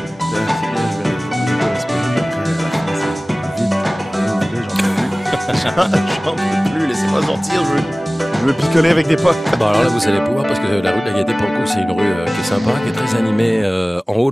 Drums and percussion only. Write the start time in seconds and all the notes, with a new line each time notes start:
0.07 shaker
0.21 open hi-hat, shaker
0.35 shaker
0.49 kick, snare, clap, closed hi-hat, shaker
0.63 shaker
0.77 open hi-hat, shaker
0.91 shaker
1.05 kick, closed hi-hat, shaker
1.19 shaker
1.33 open hi-hat, shaker
1.47 shaker
1.61 kick, snare, clap, closed hi-hat, shaker
1.75 shaker
1.89 open hi-hat, shaker
2.03 shaker
2.17 kick, closed hi-hat, shaker
2.31 shaker
2.45 open hi-hat, shaker
2.59 shaker
2.73 kick, snare, clap, closed hi-hat, shaker
2.87 shaker
3.01 clap, open hi-hat, shaker
3.15 shaker
3.29 kick, closed hi-hat, shaker
3.43 shaker
3.57 open hi-hat, shaker
3.71 shaker
3.85 kick, snare, clap, closed hi-hat, shaker
3.99 shaker
4.13 open hi-hat, shaker
4.27 shaker
4.41 kick, closed hi-hat, shaker
4.55 shaker
4.69 open hi-hat, shaker
4.83 shaker
4.97 kick, snare, clap, closed hi-hat, shaker
5.12 shaker
5.25 open hi-hat, shaker
5.40 shaker
5.53 kick, closed hi-hat, shaker
5.68 shaker
5.82 open hi-hat, shaker
5.95 shaker
6.10 kick, snare, clap, closed hi-hat, shaker
6.24 shaker
6.38 open hi-hat, shaker
6.52 shaker
6.66 kick, closed hi-hat, shaker
6.80 shaker
6.94 open hi-hat, shaker
7.08 shaker
7.22 kick, snare, clap, closed hi-hat, shaker
7.36 shaker
7.50 open hi-hat, shaker
7.64 shaker
7.78 kick, closed hi-hat, shaker
7.92 shaker
8.06 open hi-hat, shaker
8.20 shaker
8.34 kick, snare, clap, closed hi-hat, shaker
8.48 shaker
8.62 open hi-hat, shaker
8.76 shaker
8.90 kick, closed hi-hat, shaker
9.04 shaker
9.18 open hi-hat, shaker
9.32 shaker
9.46 kick, snare, clap, closed hi-hat, shaker
9.60 shaker
9.74 open hi-hat, shaker
9.88 shaker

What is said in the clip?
Euh, C'est bien, je, vais, ré- je, je peux respirer. Puis après, à la fin, c'est vite, réouvrez, j'en peux plus. J'en peux plus, laissez-moi sortir, je veux, je veux picoler avec des potes. Bon alors là vous allez pouvoir parce que la rue de la Gaîté pour le coup c'est une rue euh, qui est sympa, qui est très animée euh, en haut